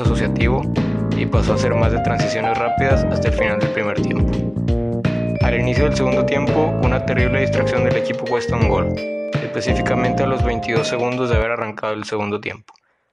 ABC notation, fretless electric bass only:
X:1
M:4/4
L:1/16
Q:"Swing 16ths" 1/4=84
K:Bbmix
V:1 name="Fretless electric bass" clef=bass
C,,3 B,,, =A,,,3 A,,, _A,,,3 A,,, z3 =E,,, | F,,,2 z4 B,,,3 B,,, B,,2 B,,,2 =B,,,2 | C,,3 B,,, =A,,,3 A,,, _A,,,3 A,,, z3 =E,,, | F,,,2 z4 B,,,4 z6 |]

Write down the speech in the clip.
asociativo y pasó a ser más de transiciones rápidas hasta el final del primer tiempo. Al inicio del segundo tiempo, una terrible distracción del equipo cuesta un gol, específicamente a los 22 segundos de haber arrancado el segundo tiempo.